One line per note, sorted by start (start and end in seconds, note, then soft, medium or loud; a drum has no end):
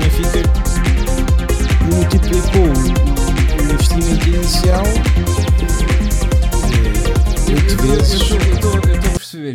0.00 9.17 F3 medium
0.00 0.07 C4 medium
0.00 2.98 F4 medium
0.00 9.17 F4 medium
0.00 9.17 C5 medium
0.00 9.17 G5 medium
0.00 kick loud
0.00 clap loud
0.00 closed hi-hat medium
0.00 cabasa medium
0.12 0.20 F1 medium
0.12 0.20 F3 medium
0.12 0.17 G#4 medium
0.12 cabasa soft
0.23 0.30 F1 loud
0.23 0.28 C4 medium
0.23 0.27 F4 loud
0.23 open hi-hat loud
0.23 cabasa loud
0.33 0.41 F1 medium
0.33 0.41 G#3 loud
0.33 0.38 G#4 loud
0.33 cross-stick medium
0.33 closed hi-hat medium
0.33 cabasa soft
0.44 0.49 C4 medium
0.44 kick loud
0.44 closed hi-hat medium
0.44 cabasa medium
0.55 0.62 F1 medium
0.55 0.59 G3 medium
0.55 0.59 C4 medium
0.55 closed hi-hat soft
0.55 cabasa soft
0.65 0.72 F1 loud
0.65 cross-stick soft
0.65 open hi-hat loud
0.65 cabasa loud
0.76 0.83 F1 medium
0.76 0.83 F3 medium
0.76 0.80 C4 medium
0.76 closed hi-hat medium
0.76 cabasa soft
0.86 0.91 C4 medium
0.86 0.90 F4 loud
0.86 kick loud
0.86 clap loud
0.86 closed hi-hat medium
0.86 cabasa medium
0.97 1.04 D#1 medium
0.97 1.04 G#3 loud
0.97 1.01 A#4 medium
0.97 cabasa soft
1.07 1.14 D#1 loud
1.07 1.12 C4 medium
1.07 cross-stick soft
1.07 open hi-hat loud
1.07 cabasa loud
1.18 1.24 D#1 medium
1.18 1.22 G3 medium
1.18 1.22 C4 medium
1.18 closed hi-hat medium
1.18 cabasa soft
1.28 1.33 C5 medium
1.28 kick loud
1.28 closed hi-hat medium
1.28 cabasa medium
1.38 1.45 A#1 medium
1.38 1.46 F3 medium
1.38 1.43 C4 medium
1.38 closed hi-hat soft
1.38 cabasa soft
1.49 1.56 A#1 loud
1.49 1.53 F4 loud
1.49 1.54 G#4 medium
1.49 cross-stick medium
1.49 open hi-hat loud
1.49 cabasa medium
1.59 1.66 A#1 medium
1.59 1.67 G#3 loud
1.59 1.64 C4 medium
1.59 closed hi-hat medium
1.59 cabasa soft
1.70 1.75 G4 medium
1.70 kick loud
1.70 clap loud
1.70 closed hi-hat medium
1.70 cabasa medium
1.81 1.87 F2 medium
1.81 1.85 G3 medium
1.81 1.85 C4 medium
1.81 cross-stick soft
1.81 cabasa soft
1.91 1.98 F2 loud
1.91 2.88 D#4 loud
1.91 open hi-hat loud
1.91 cabasa medium
2.01 2.08 F2 medium
2.01 2.09 F3 medium
2.01 closed hi-hat soft
2.01 cabasa soft
2.12 2.16 F4 loud
2.12 kick loud
2.12 closed hi-hat medium
2.12 cabasa medium
2.23 2.29 G1 medium
2.23 2.30 G#3 loud
2.23 cross-stick soft
2.23 closed hi-hat soft
2.23 cabasa soft
2.33 2.40 G1 medium
2.33 2.40 F4 medium
2.33 open hi-hat loud
2.33 cabasa medium
2.43 2.50 G1 medium
2.43 2.53 G3 loud
2.43 closed hi-hat medium
2.43 cabasa soft
2.54 kick loud
2.54 clap loud
2.54 closed hi-hat medium
2.54 cabasa medium
2.64 2.71 F1 medium
2.64 2.74 F3 medium
2.64 cross-stick medium
2.64 cabasa soft
2.75 2.82 F1 loud
2.75 2.82 F4 medium
2.75 open hi-hat medium
2.75 cabasa loud
2.85 2.92 F1 medium
2.85 2.92 F3 loud
2.85 closed hi-hat medium
2.85 cabasa soft
2.96 9.17 D#4 medium
2.96 3.00 C5 loud
2.96 kick loud
2.96 closed hi-hat medium
2.96 cabasa medium
3.06 3.13 F1 medium
3.06 3.11 G3 medium
3.06 3.11 F4 medium
3.06 closed hi-hat soft
3.06 cabasa soft
3.17 3.24 F1 loud
3.17 3.21 A#4 loud
3.17 cross-stick soft
3.17 open hi-hat loud
3.17 cabasa medium
3.27 3.34 F1 loud
3.27 3.34 F3 medium
3.27 3.32 F4 medium
3.27 closed hi-hat medium
3.27 cabasa soft
3.38 3.42 F4 medium
3.38 3.42 F4 loud
3.38 kick loud
3.38 clap loud
3.38 closed hi-hat medium
3.38 cabasa medium
3.48 3.55 F1 medium
3.48 3.55 G#3 loud
3.48 3.53 A#4 medium
3.48 cabasa soft
3.59 3.66 F1 loud
3.59 3.63 F4 medium
3.59 cross-stick medium
3.59 open hi-hat medium
3.59 cabasa medium
3.69 3.76 F1 medium
3.69 3.74 G3 medium
3.69 3.74 A#4 loud
3.69 closed hi-hat soft
3.69 cabasa soft
3.79 3.84 F4 medium
3.79 kick loud
3.79 closed hi-hat medium
3.79 cabasa soft
3.90 3.97 F1 medium
3.90 3.97 F3 medium
3.90 3.95 F4 medium
3.90 cross-stick soft
3.90 closed hi-hat soft
3.90 cabasa soft
4.01 4.08 F1 medium
4.01 4.05 F4 loud
4.01 open hi-hat loud
4.01 cabasa medium
4.11 4.18 F1 medium
4.11 4.18 G#3 loud
4.11 4.16 F4 medium
4.11 cabasa soft
4.22 4.26 F4 medium
4.22 kick loud
4.22 clap loud
4.22 closed hi-hat medium
4.22 cabasa medium
4.32 4.39 D#1 medium
4.32 4.37 G3 medium
4.32 4.37 C5 medium
4.32 cross-stick soft
4.32 cabasa soft
4.43 4.50 D#1 loud
4.43 4.47 F4 medium
4.43 open hi-hat medium
4.43 cabasa medium
4.53 4.60 D#1 medium
4.53 4.60 F3 medium
4.53 4.58 F4 medium
4.53 closed hi-hat medium
4.53 cabasa soft
4.64 4.68 F4 loud
4.64 4.68 C#5 medium
4.64 kick loud
4.64 closed hi-hat medium
4.64 cabasa soft
4.74 4.81 A#1 medium
4.74 4.81 G#3 loud
4.74 4.79 F4 medium
4.74 cross-stick medium
4.74 closed hi-hat soft
4.74 cabasa soft
4.84 4.92 A#1 loud
4.84 4.89 A#4 loud
4.84 open hi-hat loud
4.84 cabasa medium
4.95 5.02 A#1 loud
4.95 4.99 G3 medium
4.95 5.00 F4 medium
4.95 closed hi-hat medium
4.95 cabasa soft
5.06 5.10 C5 medium
5.06 kick loud
5.06 cross-stick soft
5.06 clap loud
5.06 closed hi-hat medium
5.06 cabasa soft
5.16 5.23 F2 medium
5.16 5.23 F3 medium
5.16 5.21 F4 medium
5.16 cabasa soft
5.27 5.34 F2 loud
5.27 5.31 F4 loud
5.27 6.23 C5 loud
5.27 open hi-hat medium
5.27 cabasa loud
5.37 5.44 F2 medium
5.37 5.44 G#3 loud
5.37 closed hi-hat medium
5.37 cabasa soft
5.48 kick loud
5.48 cross-stick soft
5.48 closed hi-hat medium
5.48 cabasa medium
5.58 5.65 G1 medium
5.58 5.62 G3 medium
5.58 closed hi-hat soft
5.58 cabasa soft
5.69 5.76 G1 loud
5.69 open hi-hat loud
5.69 cabasa medium
5.79 5.86 G1 loud
5.79 5.86 F3 medium
5.79 closed hi-hat medium
5.79 cabasa soft
5.90 5.94 F4 loud
5.90 kick loud
5.90 cross-stick medium
5.90 clap loud
5.90 closed hi-hat medium
5.90 cabasa medium
6.00 6.07 G1 medium
6.00 6.07 G#3 loud
6.00 cabasa soft
6.11 6.18 G1 loud
6.11 open hi-hat loud
6.11 cabasa medium
6.21 6.28 G1 medium
6.21 6.25 G3 medium
6.21 cross-stick soft
6.21 closed hi-hat medium
6.21 cabasa soft
6.32 6.36 C5 loud
6.32 kick loud
6.32 closed hi-hat medium
6.32 cabasa medium
6.42 6.49 F1 medium
6.42 6.49 F3 medium
6.42 6.47 F4 medium
6.42 closed hi-hat soft
6.42 cabasa soft
6.52 6.59 F1 loud
6.52 6.57 F4 loud
6.52 6.57 A#4 loud
6.52 open hi-hat loud
6.52 cabasa loud
6.63 6.70 F1 loud
6.63 6.70 G#3 loud
6.63 6.68 F4 medium
6.63 cross-stick soft
6.63 closed hi-hat medium
6.63 cabasa soft
6.74 6.78 F4 medium
6.74 kick loud
6.74 clap loud
6.74 closed hi-hat medium
6.74 cabasa medium
6.84 6.91 F1 medium
6.84 6.88 G3 medium
6.84 6.89 A#4 medium
6.84 cabasa soft
6.95 7.01 F1 loud
6.95 6.99 F4 medium
6.95 open hi-hat medium
6.95 cabasa loud
7.05 7.12 F1 loud
7.05 7.12 F3 medium
7.05 7.10 A#4 loud
7.05 cross-stick medium
7.05 closed hi-hat medium
7.05 cabasa soft
7.16 7.20 F4 medium
7.16 7.20 F4 loud
7.16 kick loud
7.16 closed hi-hat medium
7.16 cabasa medium
7.25 7.33 F1 medium
7.25 7.33 G#3 loud
7.25 7.31 F4 medium
7.25 closed hi-hat soft
7.25 cabasa soft
7.36 7.43 F1 loud
7.36 cross-stick soft
7.36 open hi-hat loud
7.36 cabasa medium
7.47 7.54 F1 loud
7.47 7.51 G3 medium
7.47 7.52 F4 medium
7.47 closed hi-hat medium
7.47 cabasa soft
7.57 7.62 F4 medium
7.57 kick loud
7.57 clap loud
7.57 closed hi-hat medium
7.57 cabasa medium
7.67 7.75 D#1 medium
7.67 7.75 F3 medium
7.67 7.72 C5 medium
7.67 cabasa soft
7.78 7.85 D#1 loud
7.78 7.83 F4 loud
7.78 7.83 F4 medium
7.78 cross-stick soft
7.78 open hi-hat medium
7.78 cabasa medium
7.89 7.96 D#1 medium
7.89 7.96 G#3 loud
7.89 7.93 F4 medium
7.89 closed hi-hat medium
7.89 cabasa soft
7.99 8.04 C#5 medium
7.99 kick loud
7.99 closed hi-hat medium
7.99 cabasa soft
8.10 8.17 A#1 medium
8.10 8.14 G3 medium
8.10 8.14 F4 medium
8.10 closed hi-hat soft
8.10 cabasa soft
8.20 8.27 A#1 loud
8.20 8.25 A#4 medium
8.20 cross-stick medium
8.20 open hi-hat loud
8.20 cabasa medium
8.31 8.38 A#1 loud
8.31 8.38 F3 medium
8.31 8.35 F4 medium
8.31 closed hi-hat medium
8.31 cabasa soft
8.41 8.46 F4 loud
8.41 8.46 C5 medium
8.41 kick loud
8.41 clap loud
8.41 closed hi-hat medium
8.41 cabasa soft
8.52 8.59 F2 medium
8.52 8.59 G#3 loud
8.52 8.56 F4 medium
8.52 cross-stick soft
8.52 closed hi-hat soft
8.52 cabasa soft
8.62 8.69 F2 loud
8.62 9.17 C5 loud
8.62 open hi-hat medium
8.62 cabasa medium
8.72 8.80 F2 medium
8.72 8.77 G3 medium
8.72 closed hi-hat medium
8.72 cabasa soft
8.83 kick loud
8.83 closed hi-hat medium
8.83 cabasa medium
8.94 9.01 G1 medium
8.94 9.01 F3 medium
8.94 cross-stick soft
8.94 closed hi-hat soft
8.94 cabasa soft
9.04 9.11 G1 loud
9.04 9.09 F3 medium
9.04 clap medium
9.04 open hi-hat loud
9.04 cabasa medium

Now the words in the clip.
Benfica multiplicou o, o investimento inicial uh, oito vezes. Eu estou a perceber